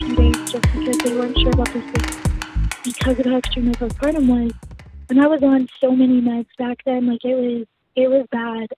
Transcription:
0.17 0.28 C#2 medium
0.17 0.30 D#4 medium
0.34 finger snap medium
0.34 closed hi-hat medium
0.47 closed hi-hat medium
0.63 finger snap medium
0.63 kick loud
0.77 0.90 D#4 medium
0.93 0.99 D#4 medium
0.93 closed hi-hat medium
1.00 finger snap medium
1.06 1.19 A#4 medium
1.06 closed hi-hat medium
1.36 1.47 F#1 medium
1.36 1.49 E4 medium
1.53 1.65 C#4 medium
1.53 kick loud
1.66 finger snap medium
1.66 closed hi-hat medium
1.95 2.08 D#4 medium
1.95 finger snap medium
1.95 kick loud
2.00 finger snap medium
2.04 finger snap soft
2.08 finger snap soft
2.12 closed hi-hat medium
2.25 2.36 D#1 loud
2.25 kick loud
2.25 closed hi-hat medium
2.42 finger snap soft
2.55 2.66 G#1 medium
2.71 finger snap soft
2.71 closed hi-hat medium
2.85 closed hi-hat medium
2.90 closed hi-hat soft
2.94 closed hi-hat soft
3.01 finger snap medium
3.01 kick loud
3.01 closed hi-hat soft
3.04 closed hi-hat soft
3.10 closed hi-hat soft
3.44 4.21 D#1 medium
3.44 finger snap soft
3.44 closed hi-hat medium
3.74 finger snap soft
3.90 kick loud
3.90 closed hi-hat medium
4.03 finger snap medium
4.03 closed hi-hat soft
4.07 closed hi-hat soft
4.12 closed hi-hat soft
4.16 closed hi-hat soft
4.20 4.56 A#1 medium
4.20 closed hi-hat soft
4.23 closed hi-hat soft
4.26 closed hi-hat soft
4.30 closed hi-hat soft
4.50 finger snap soft
4.50 closed hi-hat medium
4.63 4.74 G#1 medium
4.63 kick loud
4.63 closed hi-hat soft
4.71 kick medium
4.79 finger snap soft
4.79 kick medium
4.86 kick medium
4.92 5.03 C#2 medium
5.09 closed hi-hat medium
5.22 closed hi-hat medium
5.39 kick loud
5.52 finger snap soft
5.60 finger snap soft
5.68 finger snap soft
5.68 closed hi-hat medium
5.75 finger snap soft
5.82 finger snap soft
5.82 closed hi-hat soft
6.11 6.22 F#1 loud
6.28 finger snap medium
6.28 kick loud
6.28 closed hi-hat medium
6.41 closed hi-hat soft
6.58 finger snap soft
6.71 kick loud
6.87 finger snap soft
6.87 closed hi-hat medium

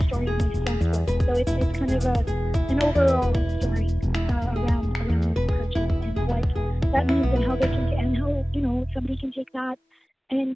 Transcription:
0.01 kick loud
0.01 shaker soft
0.13 0.50 E1 medium
0.13 shaker soft
0.27 0.79 G#4 medium
0.40 kick medium
0.40 shaker medium
0.54 0.76 E1 medium
0.54 shaker soft
0.67 finger snap medium
0.67 shaker soft
0.81 1.02 E2 medium
0.81 shaker soft
0.94 shaker medium
1.07 1.43 E1 medium
1.07 1.15 B4 medium
1.07 shaker soft
1.20 1.33 G#4 medium
1.20 kick loud
1.20 shaker soft
1.35 shaker soft
1.47 1.84 E1 medium
1.47 1.55 E4 loud
1.47 shaker medium
1.61 1.72 E4 medium
1.61 kick medium
1.61 shaker soft
1.74 1.82 E4 medium
1.74 shaker soft
1.88 2.24 E1 medium
1.88 1.95 G#4 medium
1.88 shaker soft
2.00 2.26 B3 medium
2.00 shaker medium
2.15 kick loud
2.15 shaker soft
2.27 2.64 E1 medium
2.27 2.53 G#4 medium
2.27 shaker soft
2.54 2.79 E4 loud
2.54 kick loud
2.54 shaker medium
2.69 2.90 E1 medium
2.69 shaker soft
2.81 2.94 E4 medium
2.81 finger snap medium
2.81 shaker soft
2.95 3.17 E2 medium
2.95 3.06 D5 medium
2.95 shaker soft
3.08 3.20 B4 medium
3.08 shaker medium
3.22 3.58 E1 medium
3.22 3.29 B4 medium
3.22 shaker soft
3.34 3.87 E4 medium
3.34 kick loud
3.34 shaker soft
3.49 shaker soft
3.61 3.98 E1 medium
3.61 shaker medium
3.76 shaker soft
3.88 shaker soft
4.02 4.38 E1 medium
4.02 shaker soft
4.15 4.28 E4 medium
4.15 finger snap medium
4.15 shaker medium
4.29 kick loud
4.29 shaker soft
4.42 4.79 E1 medium
4.42 shaker soft
4.56 5.08 G#4 medium
4.68 kick loud
4.68 shaker medium
4.83 5.04 E1 medium
4.83 shaker soft
4.95 finger snap medium
4.95 shaker soft
5.09 5.31 E2 medium
5.09 shaker soft
5.22 shaker medium
5.36 5.72 E1 medium
5.36 5.43 B4 loud
5.36 shaker soft
5.49 5.62 G#4 medium
5.49 kick loud
5.49 shaker soft
5.63 shaker soft
5.75 6.12 E1 medium
5.75 5.83 E4 medium
5.75 shaker medium
5.89 6.01 E4 medium
5.89 kick medium
5.89 shaker soft
6.02 6.10 E4 medium
6.02 shaker soft
6.16 6.52 E1 medium
6.16 6.23 G#4 medium
6.16 shaker soft
6.29 6.54 B3 medium
6.29 shaker medium
6.43 kick medium
6.43 shaker soft
6.55 6.93 E1 medium
6.55 6.68 G#4 medium
6.55 shaker soft
6.82 6.95 E4 medium
6.82 kick loud
6.82 shaker medium
6.96 7.18 E2 medium
6.96 7.08 B3 medium
6.96 shaker soft
7.09 7.22 E4 medium
7.09 finger snap medium
7.09 shaker soft
7.23 7.50 B1 medium
7.23 7.35 B3 medium
7.23 shaker soft
7.36 7.49 B4 medium
7.36 shaker medium
7.50 7.61 E1 medium
7.50 7.61 E4 medium
7.50 shaker soft
7.62 9.19 E1 medium
7.62 7.87 E4 medium
7.62 snare medium
7.62 clap medium
7.62 floor tom medium

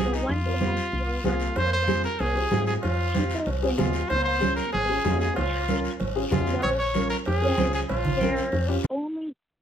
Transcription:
0.00 0.23 C2 loud
0.00 0.14 C4 medium
0.00 0.14 F4 medium
0.00 0.14 G#4 medium
0.00 0.16 G#4 medium
0.14 0.31 D#4 medium
0.14 short guiro medium
0.29 0.80 F2 loud
0.29 1.25 F4 medium
0.29 high conga soft
0.29 long guiro medium
0.45 0.51 C4 medium
0.45 0.51 F4 medium
0.45 0.51 A#4 medium
0.60 0.83 C4 medium
0.60 0.83 F4 medium
0.60 0.83 G4 medium
0.60 high conga medium
0.60 short guiro medium
0.77 short guiro medium
0.92 1.18 C2 medium
0.92 high conga soft
0.92 long guiro medium
1.24 1.50 C2 loud
1.24 1.41 C4 medium
1.24 1.41 F4 medium
1.24 1.59 F4 medium
1.24 1.41 G#4 medium
1.24 high conga medium
1.24 short guiro medium
1.40 short guiro medium
1.56 2.07 F2 loud
1.56 1.72 C5 loud
1.56 cowbell loud
1.56 high conga soft
1.56 long guiro medium
1.73 2.02 C5 loud
1.87 2.04 C4 medium
1.87 2.04 F4 medium
1.87 2.04 G#4 medium
1.87 high conga medium
1.87 short guiro medium
2.03 2.22 A#4 medium
2.03 short guiro medium
2.19 2.45 C2 loud
2.19 2.66 G#4 medium
2.19 cowbell medium
2.19 high conga soft
2.19 long guiro medium
2.35 2.41 C4 medium
2.35 2.41 F4 medium
2.35 2.41 G4 medium
2.51 2.77 G#2 medium
2.51 2.73 C4 medium
2.51 2.73 F4 medium
2.51 2.73 G#4 medium
2.51 high conga medium
2.51 low timbale medium
2.51 short guiro medium
2.67 2.74 G#4 medium
2.67 short guiro medium
2.83 3.34 F2 loud
2.83 3.42 F4 medium
2.83 cowbell loud
2.83 high conga soft
2.83 long guiro medium
3.14 3.31 C4 medium
3.14 3.31 F4 medium
3.14 3.31 G4 medium
3.14 high conga medium
3.14 short guiro medium
3.30 short guiro medium
3.46 3.72 C2 loud
3.46 cowbell medium
3.46 high conga soft
3.46 long guiro medium
3.62 3.68 C4 medium
3.62 3.68 F4 medium
3.62 3.68 G#4 medium
3.77 4.03 D#2 medium
3.77 4.00 C4 medium
3.77 4.00 F4 medium
3.77 4.10 F4 medium
3.77 4.00 G#4 medium
3.77 high conga medium
3.77 low conga medium
3.77 low timbale medium
3.77 short guiro medium
3.93 short guiro medium
4.08 4.61 C#2 medium
4.08 4.24 C5 loud
4.08 cowbell loud
4.08 high conga soft
4.08 long guiro medium
4.24 4.54 C5 loud
4.40 4.57 C#4 medium
4.40 4.57 F4 medium
4.40 4.58 G#4 medium
4.40 high conga medium
4.40 short guiro medium
4.56 4.71 A#4 medium
4.56 short guiro medium
4.72 4.99 G#1 loud
4.72 5.17 G#4 loud
4.72 cowbell medium
4.72 high conga soft
4.72 long guiro medium
4.88 4.94 C#4 medium
4.88 4.94 F4 medium
4.88 4.94 G#4 medium
5.04 5.30 F2 medium
5.04 5.27 C#4 medium
5.04 5.27 F4 medium
5.04 5.27 G#4 medium
5.04 high conga medium
5.04 low timbale medium
5.04 short guiro medium
5.20 5.35 G#4 medium
5.20 short guiro medium
5.36 5.88 C#2 medium
5.36 5.95 F4 medium
5.36 cowbell loud
5.36 high conga soft
5.36 long guiro medium
5.68 5.84 C#4 medium
5.68 5.85 F4 medium
5.68 5.85 A#4 medium
5.68 high conga medium
5.68 short guiro medium
5.84 short guiro medium
6.00 6.25 G#1 loud
6.00 cowbell medium
6.00 high conga soft
6.00 long guiro medium
6.15 6.21 C#4 medium
6.15 6.21 F4 medium
6.15 6.21 G#4 medium
6.30 6.56 F2 medium
6.30 6.53 C#4 medium
6.30 6.53 F4 medium
6.30 6.61 F4 medium
6.30 6.53 G#4 medium
6.30 high conga medium
6.30 low conga medium
6.30 low timbale medium
6.30 short guiro medium
6.47 short guiro medium
6.62 7.14 A#1 loud
6.62 6.70 C#5 loud
6.62 cowbell loud
6.62 high conga soft
6.62 long guiro medium
6.79 7.08 C#5 loud
6.94 7.11 C#4 medium
6.94 7.11 F4 medium
6.94 7.11 A#4 medium
6.94 high conga medium
6.94 short guiro medium
7.10 7.17 A#4 medium
7.10 short guiro medium
7.25 7.52 F2 loud
7.25 7.71 G#4 medium
7.25 cowbell medium
7.25 high conga soft
7.25 long guiro medium
7.40 7.47 C#4 medium
7.40 7.47 F4 medium
7.40 7.47 A#4 medium
7.57 7.83 C#2 medium
7.57 7.79 C#4 medium
7.57 7.80 F4 medium
7.57 7.80 C5 medium
7.57 high conga medium
7.57 short guiro medium
7.73 7.81 G#4 medium
7.73 short guiro medium
7.89 8.40 A#1 loud
7.89 8.48 F4 medium
7.89 cowbell loud
7.89 high conga soft
7.89 long guiro medium
8.05 low conga medium
8.21 8.38 C#4 medium
8.21 8.38 F4 medium
8.21 8.38 A#4 medium
8.21 high conga medium
8.21 short guiro medium
8.36 short guiro medium
8.52 8.78 F2 loud
8.52 cowbell medium
8.52 high conga soft
8.52 long guiro medium
8.68 8.74 C#4 medium
8.68 8.74 F4 medium
8.68 8.74 G4 medium
8.83 8.87 C#4 medium
8.83 short guiro medium

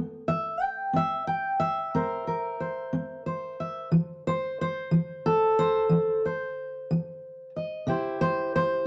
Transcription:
0.00 0.55 C4 medium
0.28 0.61 E5 medium
0.61 0.94 G5 medium
0.93 1.53 C4 medium
0.93 1.27 E5 medium
1.27 1.59 G5 medium
1.60 3.58 E5 medium
1.95 2.54 C4 medium
1.95 2.26 A#4 soft
1.95 2.60 C5 soft
2.27 3.88 A#4 soft
2.60 3.26 C5 soft
2.93 3.52 C4 medium
3.26 4.27 C5 soft
3.60 3.89 E5 soft
3.92 4.51 F3 medium
4.27 4.59 C5 medium
4.61 5.58 C5 medium
4.91 5.51 F3 medium
5.26 6.24 A4 medium
5.59 6.24 C5 medium
5.89 6.49 F3 medium
6.25 7.88 C5 soft
6.91 7.49 F3 medium
7.56 7.85 D#5 soft
7.87 8.47 C3 medium
7.87 8.87 E4 soft
7.87 8.87 G4 soft
7.87 8.21 C5 soft
8.21 8.54 C5 medium
8.56 8.87 C5 medium

